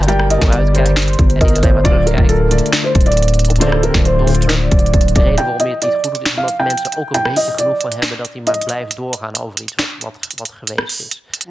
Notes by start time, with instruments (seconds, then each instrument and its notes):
Already playing: 808-style bass G1, grand piano G3 G4 A#4 D5
0.03 closed hi-hat
0.07 grand piano G3 G4 A#4 D5, soft synth lead A#4, felt piano G5, closed hi-hat
0.19 cross-stick
0.30 felt piano D#5, closed hi-hat
0.41 808-style bass G1, grand piano G3 G4 A#4 D5, kick, snare
0.52 felt piano D5, soft synth lead D5, closed hi-hat
0.74 grand piano G3 G4 A#4 C5, closed hi-hat
0.86 closed hi-hat
0.96 soft synth lead C5, finger snap, snare, closed hi-hat
1.02 closed hi-hat
1.08 closed hi-hat
1.13 closed hi-hat
1.19 808-style bass G1, kick, closed hi-hat
1.30 closed hi-hat
1.41 808-style bass G1, soft synth lead A#4, felt piano D#5, kick, closed hi-hat
1.48 closed hi-hat
1.56 closed hi-hat
1.63 808-style bass G1, soft synth lead C5, kick, closed hi-hat
1.84 808-style bass D1, grand piano D3 A3 F4 D5, felt piano D5, soft synth lead D5, kick, closed hi-hat
2.06 felt piano A#4, closed hi-hat
2.17 808-style bass D1, grand piano D3 A3 F4 D5, kick
2.29 felt piano A4, soft synth lead A#4, closed hi-hat
2.50 grand piano D3 A3 F4 D5, closed hi-hat
2.58 closed hi-hat
2.66 closed hi-hat
2.73 finger snap, snare, closed hi-hat
2.84 felt piano C5
2.95 808-style bass D1, kick, closed hi-hat
3.01 closed hi-hat
3.06 felt piano D5, closed hi-hat
3.12 closed hi-hat
3.17 closed hi-hat
3.23 closed hi-hat
3.28 closed hi-hat
3.34 closed hi-hat
3.39 closed hi-hat
3.45 closed hi-hat
3.50 closed hi-hat
3.56 closed hi-hat
3.60 grand piano D3 A3 F4 C5, soft synth lead A4, felt piano D5, closed hi-hat
3.72 cross-stick
3.83 felt piano A#4, closed hi-hat
3.94 808-style bass D1, grand piano D3 A3 F4 D5, kick, snare
4.05 soft synth lead C5, felt piano C5, closed hi-hat
4.26 grand piano D3 A3 F4 C5, closed hi-hat, open hi-hat
4.35 closed hi-hat
4.42 closed hi-hat
4.49 soft synth lead D5, finger snap, snare, closed hi-hat
4.71 808-style bass D1, kick, closed hi-hat
4.79 closed hi-hat
4.86 closed hi-hat
4.94 808-style bass D1, kick, closed hi-hat
5.01 closed hi-hat
5.08 closed hi-hat
5.16 808-style bass D1, felt piano D5, kick, closed hi-hat
5.38 felt piano G5, closed hi-hat
5.60 felt piano D#5, closed hi-hat
5.82 felt piano D5, closed hi-hat
6.04 closed hi-hat
6.15 closed hi-hat
6.25 finger snap, snare, closed hi-hat
6.37 felt piano F5
6.48 closed hi-hat
6.59 felt piano G5
6.70 closed hi-hat
6.78 closed hi-hat
6.85 closed hi-hat
6.92 closed hi-hat
7.14 felt piano G5, closed hi-hat
7.25 cross-stick
7.36 felt piano D#5, open hi-hat
7.58 felt piano D5, closed hi-hat
7.81 closed hi-hat
7.92 closed hi-hat
8.02 finger snap, snare, closed hi-hat
8.25 closed hi-hat
8.47 felt piano D#5, closed hi-hat
8.54 closed hi-hat
8.61 closed hi-hat
8.69 closed hi-hat
8.91 closed hi-hat
9.13 closed hi-hat
9.35 closed hi-hat
9.57 closed hi-hat
9.68 closed hi-hat
9.79 finger snap, snare, closed hi-hat
10.01 closed hi-hat
10.23 closed hi-hat
10.31 closed hi-hat
10.38 closed hi-hat
10.45 closed hi-hat
10.67 closed hi-hat
10.78 cross-stick
10.89 open hi-hat
11.11 closed hi-hat
11.34 closed hi-hat
11.41 closed hi-hat